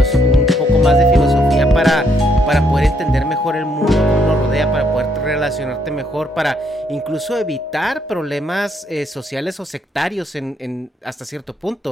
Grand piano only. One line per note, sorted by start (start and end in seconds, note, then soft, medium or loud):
0.00 1.10 G#3 medium
0.00 1.11 D#4 soft
0.00 1.11 F#4 soft
0.00 1.12 G#4 soft
0.00 1.13 B4 medium
0.00 1.13 C#5 medium
1.13 3.83 C#3 medium
1.13 3.80 G#3 soft
1.13 3.83 D#4 medium
1.18 3.85 F4 medium
1.18 3.86 B4 medium
3.81 7.69 G#3 medium
3.81 7.72 D#4 medium
3.87 7.75 F#4 medium
3.87 7.77 A#4 medium
3.93 7.80 B4 medium
3.93 7.83 C#5 medium